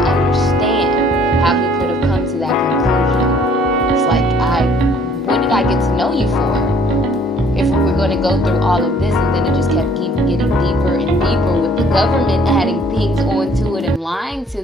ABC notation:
X:1
M:4/4
L:1/16
Q:"Swing 16ths" 1/4=86
K:B
V:1 name="Tine electric piano"
[B,CEF=G^G]8 z6 [B,CEFG]2 | [B,CDFA]8 z6 [B,CDFA]2 | [G,CDFB]4 [G,CDFG]8 [=G,CDEA]4 | [G,A,B,DFA]4 [G,A,B,DFA]8 [G,CD^EB]4 |
[G,CDEA]4 [G,CDEG]8 z4 |]
V:2 name="Clean electric guitar"
F z2 B, z C z C B, z2 C C z2 C | z2 B, z3 C A, z2 B, C z2 C A, | B, z2 G, z C z C B, z2 C C z2 C | z2 B, z3 C D z2 C B, z2 C ^E |
F z2 A, z C z C A, z2 C C z2 C |]
V:3 name="Horn section"
[E,CG]12- [E,CG]2 z2 | [D,CF]12- [D,CF]2 z2 | z16 | z16 |
z16 |]
V:4 name="Fingered electric bass" clef=bass
F,,,3 z4 E,,, z3 F,,, z4 | B,,,3 z4 A,,,3 B,,,2 z4 | B,,,2 z A,,,3 G,,,2 z2 B,,,2 D,, D,, z =G,,, | G,,,2 z F,,,3 F,,,2 z2 A,,,2 C,, C,, z ^E,,, |
F,,,2 z E,,,3 E,,,2 z2 G,,,2 z B,,, z ^E,,, |]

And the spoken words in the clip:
understand how he could have come to that conclusion. It's like, I, what did I get to know you for? If we were going to go through all of this and then it just kept keep getting deeper and deeper with the government adding things onto it and lying to